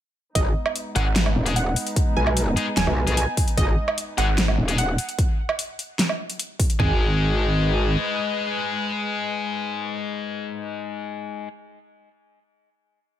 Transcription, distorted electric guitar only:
0.95 G#3 D#4 G#4
1.46 G#3 D#4 G#4
2.56 G#3 D#4 G#4
3.07 G#3 D#4 G#4
4.18 G#3 D#4 G#4
4.68 G#3 D#4 G#4
6.79 G#3 D#4 G#4

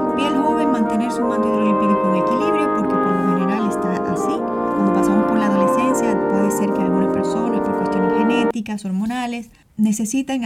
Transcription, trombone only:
Already playing: G3
0.45 A#3
1.23 G#3
1.63 G3
2.03 F3
2.42 D#3
2.80 C3
3.58 D#3
4.36 F3
5.90 G3
6.68 G3
7.45 D3
8.23 D#3

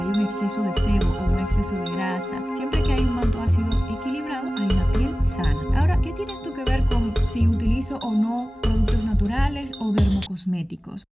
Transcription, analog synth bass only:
0.77 F1
0.88 F1
1.01 F1
1.26 F1
1.50 F1
2.73 F1
2.85 F1
2.98 F1
3.22 F1
3.47 F2
3.72 F1
4.70 F1
4.81 F1
4.95 F1
5.19 F1
5.44 F1
5.68 F1
5.80 F2
5.93 G#1
6.67 F1
6.78 F1
6.91 F1
7.16 F1
7.40 F2
7.65 F1
8.63 F1
8.75 F1
8.88 F1
9.13 F1
9.37 F1

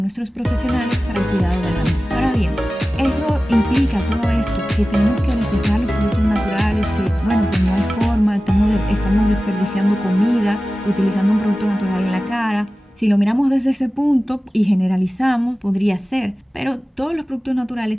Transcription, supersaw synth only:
0.45 G#2 G#3 B3 D#4 A#5
1.16 G#2 G#3 B3 D#4 A#5
2.34 G3 A#3 D#4 A#4
3.05 G3 A#3 D#4 A#4
4.23 C#3 G#3 C#4 E4 C#5
4.94 C#3 G#3 C#4 E4 C#5
6.12 G#3 B3 E4 B4
6.83 G#3 B3 E4 B4
7.43 G#3 B3 E4 G#4
7.66 G#3 B3 E4 B4
8.01 G#3 B3 D#4 A#4
8.48 G#3 B3 D#4 A#4

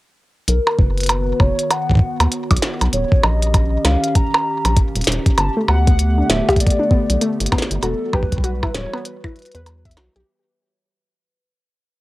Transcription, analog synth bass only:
0.48 B1
0.79 F#1
1.40 F#1
2.20 D#2
2.51 B1
2.81 B1
2.93 D#1
3.24 A#1
3.85 C#2
4.65 A#1
4.96 D#1
5.07 D#1
5.38 G1
5.68 D2
6.30 D1
7.10 B1
7.40 G1
7.71 G1
7.83 E1
8.13 B1
8.74 D1
9.55 E2
9.97 B1
10.16 B1

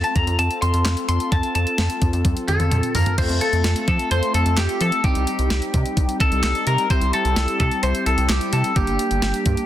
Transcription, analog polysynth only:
Already playing: C4 F4 A4
3.18 A3 C4 F4 A4
5.04 G3 C4 D#4 G4
6.90 G3 C4 E4 G4
8.76 G3 A#3 D4 G4

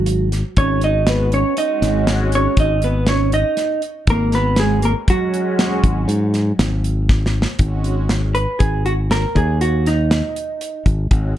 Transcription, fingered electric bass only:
Already playing: G#1
0.57 G#1
1.82 G#1
2.57 G#1
4.07 G#1
5.83 G#1
6.08 G#2
6.59 G#1
7.59 G#1
8.60 G#1
9.35 D#2
10.86 G#1
11.11 G#1

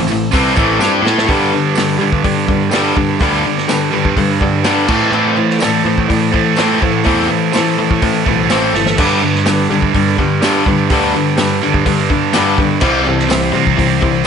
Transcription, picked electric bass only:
0.08 A1
0.33 C2
0.57 A1
0.79 G2
1.02 A2
1.29 G2
1.98 G3
2.13 G2
2.25 G2
2.48 G2
2.97 G2
3.21 D2
4.05 G2
4.16 G2
4.41 G2
4.88 A2
5.12 A2
5.85 A2
5.98 A2
6.10 A2
6.34 A2
6.82 A2
7.06 E2
7.91 A2
8.02 A2
8.26 B1
8.50 A1
8.74 G1
8.98 G2
9.70 G3
9.82 G2
9.94 G2
10.19 G2
10.67 G2
10.91 D2
11.74 G2
11.86 G2
12.10 G2
12.58 G2
12.82 C2
13.53 C3
13.67 C2
13.79 C2
14.02 C2

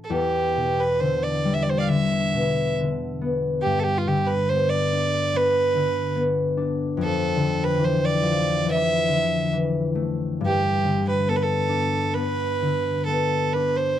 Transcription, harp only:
Already playing: A2 E3 C4 E4
0.10 E2
0.56 B2
1.00 D3
1.45 G3
1.89 D3
2.34 B2
2.79 D3
3.21 B3
3.65 G2
4.07 D3
4.51 B3
4.93 D4
5.34 B3
5.75 D3
6.16 B3
6.57 D4
6.97 F2
7.36 D3
7.79 E3
8.22 F3
8.65 E3
9.08 D3
9.53 E3
9.95 A3
10.41 G2
10.84 D3
11.26 B3
11.69 D4
12.14 B3
12.62 D3
13.08 B3
13.55 D4

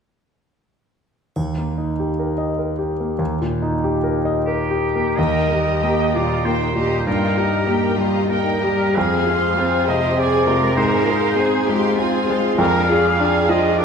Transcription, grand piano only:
1.36 D#2
1.58 A#3
1.78 D#4
2.00 G4
2.19 A#4
2.38 D#5
2.59 A#4
2.79 G4
3.00 A#3
3.19 D#2
3.41 A#2
3.62 D#4
3.84 G4
4.04 A#4
4.25 D#5
4.47 A#4
4.71 G4
4.95 A#3
5.19 D#2
5.52 G4
5.83 A#3
6.15 A#2
6.45 A#3
6.76 A#2
7.07 G2
7.37 G4
7.67 A#3
7.98 G3
8.30 A#3
8.64 G3
8.97 F2
9.27 G#4
9.59 C4
9.88 C3
10.17 C4
10.47 C3
10.77 G#2
11.08 G#4
11.39 C4
11.69 G#3
11.99 C4
12.30 G#3
12.58 F2
12.90 G#4
13.20 D4
13.49 F3
13.80 D4

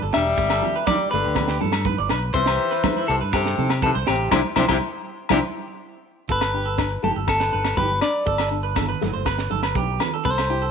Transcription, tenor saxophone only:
0.17 G3
0.90 G3
1.14 D3
2.35 E3
3.10 C3
3.35 C3
3.85 C3
4.10 C3
4.35 C3
4.59 C3
4.71 C3
5.33 C3

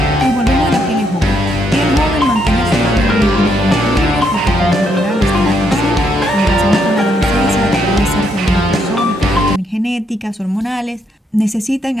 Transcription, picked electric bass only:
Already playing: D2
0.23 muted picked electric bass stroke
0.47 F2
1.22 G1
1.71 A#1
1.97 D2
2.22 muted picked electric bass stroke
2.47 F2
2.72 A#1
2.97 G1
3.22 G1
3.72 A#1
3.97 D2
4.22 muted picked electric bass stroke
4.47 F2
5.22 G1
5.72 A#1
5.97 D2
6.23 muted picked electric bass stroke
6.47 F2
7.22 G1
7.73 A#1
7.98 D2
8.23 muted picked electric bass stroke
8.48 F2
9.23 G1

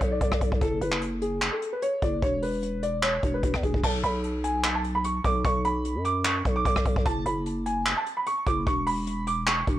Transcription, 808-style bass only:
0.01 B1
0.21 B1
0.32 B1
0.41 B1
0.52 B1
0.61 F#1
0.81 F#1
2.02 F#1
2.22 E1
3.23 E1
3.43 E1
3.54 E2
3.63 E1
3.74 E1
3.84 B1
4.04 B1
5.24 B1
5.45 B1
5.95 F#2
6.45 B1
6.65 B1
6.76 B1
6.86 B1
6.96 B1
7.06 F#1
7.26 F#1
8.47 F#1
8.67 E1
9.67 E1

